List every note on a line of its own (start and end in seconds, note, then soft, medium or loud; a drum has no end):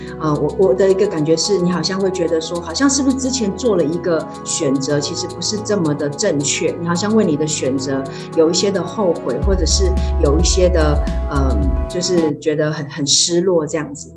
0.00 0.62 D#3 medium
0.00 0.62 F#3 medium
0.00 12.31 B3 medium
0.00 1.73 F#4 medium
0.00 9.44 F#4 medium
0.00 12.31 B4 medium
0.07 shaker soft
0.35 shaker medium
0.49 shaker soft
0.62 5.02 C#3 medium
0.62 shaker soft
0.76 2.13 F#4 medium
0.81 5.02 G#3 medium
0.89 2.26 E4 medium
0.89 shaker medium
1.03 1.58 G#4 medium
1.03 shaker soft
1.15 5.02 E4 medium
1.15 shaker soft
1.44 2.81 C#4 medium
1.44 shaker medium
1.58 2.41 G#4 medium
1.58 shaker soft
1.72 shaker soft
2.00 shaker medium
2.13 3.50 F#4 medium
2.13 shaker soft
2.26 3.64 E4 medium
2.26 shaker soft
2.41 2.95 G#4 medium
2.55 shaker medium
2.70 shaker soft
2.82 4.19 C#4 medium
2.82 shaker soft
2.96 3.78 G#4 medium
3.10 shaker medium
3.25 shaker soft
3.38 shaker soft
3.51 4.89 F#4 medium
3.64 5.08 E4 medium
3.64 shaker medium
3.79 4.33 G#4 medium
3.79 shaker soft
3.92 shaker soft
4.19 5.57 C#4 medium
4.19 shaker medium
4.34 5.16 G#4 medium
4.34 shaker soft
4.47 shaker soft
4.75 shaker medium
4.89 6.26 F#4 medium
4.89 shaker soft
5.01 9.42 D#3 medium
5.01 6.40 D#4 medium
5.01 shaker soft
5.16 5.71 G#4 medium
5.30 9.42 F#3 medium
5.30 shaker medium
5.44 shaker soft
5.57 6.94 C#4 medium
5.57 shaker soft
5.71 6.54 G#4 medium
5.85 shaker medium
5.94 11.14 F#4 medium
5.99 shaker soft
6.13 shaker soft
6.27 7.64 F#4 medium
6.40 7.77 D#4 medium
6.40 shaker medium
6.54 7.09 G#4 medium
6.54 shaker soft
6.68 shaker soft
6.95 8.32 C#4 loud
6.95 shaker medium
7.09 7.91 G#4 medium
7.09 shaker soft
7.23 shaker soft
7.51 shaker medium
7.64 9.01 F#4 medium
7.64 shaker soft
7.77 9.14 D#4 medium
7.77 shaker soft
7.92 8.46 G#4 medium
8.05 shaker medium
8.20 shaker soft
8.32 9.42 C#4 medium
8.32 swell medium
8.32 shaker soft
8.47 9.29 G#4 medium
8.60 shaker medium
8.75 shaker soft
8.88 shaker soft
9.02 9.97 F#4 medium
9.14 10.18 D#4 medium
9.14 9.40 D#5 medium
9.14 shaker medium
9.29 9.84 G#4 medium
9.29 shaker soft
9.42 11.00 C#2 loud
9.42 12.31 C#3 medium
9.42 10.79 C#4 loud
9.42 9.68 C#5 medium
9.42 kick loud
9.42 impact medium
9.42 shaker soft
9.61 12.31 G#3 medium
9.70 10.21 E5 medium
9.70 shaker medium
9.76 12.31 E4 loud
9.84 11.21 G#4 medium
9.84 shaker soft
9.97 11.34 F#4 medium
9.97 snare loud
9.97 shaker soft
10.12 11.48 E4 medium
10.24 10.50 F#5 medium
10.24 shaker medium
10.39 11.76 B4 loud
10.39 kick loud
10.39 shaker soft
10.52 10.78 E5 loud
10.52 shaker soft
10.79 12.16 C#4 loud
10.79 11.31 E5 loud
10.79 shaker medium
10.94 kick loud
10.94 shaker soft
11.07 11.25 B1 medium
11.07 snare loud
11.07 shaker soft
11.22 12.31 G#4 medium
11.33 11.83 C#2 loud
11.33 12.31 F#4 medium
11.33 12.18 E5 loud
11.33 shaker medium
11.49 12.31 E4 medium
11.49 shaker soft
11.62 kick loud
11.62 shaker soft
11.76 12.31 B4 loud
11.90 shaker medium
12.05 shaker soft
12.17 12.31 C#4 medium
12.17 12.31 G#5 loud
12.17 snare loud
12.17 shaker soft